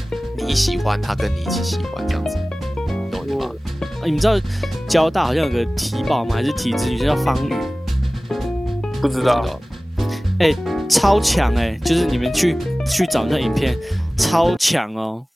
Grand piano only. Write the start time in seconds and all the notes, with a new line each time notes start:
0.40 A3 C4 D4 F4
1.46 F#3 A#3 C4 F4
1.98 G#3 C4 D#4 F4
2.88 A#3 C#4 E4 G4
4.88 A3 C#4 D#4 G#4
5.92 C4 C#4 D#4 G#4
6.71 B3 D4 F4 A4
7.10 C4 D#4 F#4 A#4
7.51 C4 D#4 F4 A4
8.30 A#3 C4 C#4 F4 G#4
9.20 B3 C#4 D4 F#4 A4
9.98 B3 D4 E4 F#4 G#4
10.66 A#3 C#4 D#4 F#4 G#4
11.04 A#3 C#4 D#4 F#4 G#4
11.97 B3 C#4 D#4 F4 G#4
12.34 A#3 D4 D#4 F4 G4
13.14 A#3 D4 D#4 F4 G4
13.40 A3 C#4 D#4 F#4 G#4
14.19 A3 C#4 D#4 F#4 A4
14.45 G#3 C4 C#4 F4 A#4